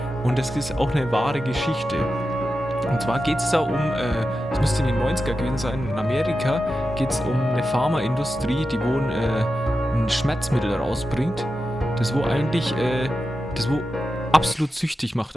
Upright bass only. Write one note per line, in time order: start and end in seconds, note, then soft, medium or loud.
0.00 0.67 A#1 medium
0.72 1.52 A#1 medium
1.55 1.96 A#2 medium
1.98 3.21 A#1 medium
3.25 4.07 A#1 medium
4.11 4.51 A#2 medium
4.54 5.78 G#1 medium
5.82 6.64 G#1 medium
6.69 7.09 G#1 medium
7.11 8.35 A#1 medium
8.38 9.20 A#1 medium
9.25 9.65 A#2 medium
9.66 10.91 A#1 medium
10.95 11.76 A#1 medium
11.81 12.21 A#2 medium
12.23 13.46 A#1 medium
13.51 14.31 A#1 medium
14.35 14.54 A#2 medium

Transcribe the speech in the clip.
und das ist auch eine wahre Geschichte. Und zwar geht es da um, äh, es müsste in den 90er gewesen sein, in Amerika geht es um eine Pharmaindustrie, die wo ein, äh, ein Schmerzmittel rausbringt, das wo eigentlich, äh, das wo absolut süchtig macht.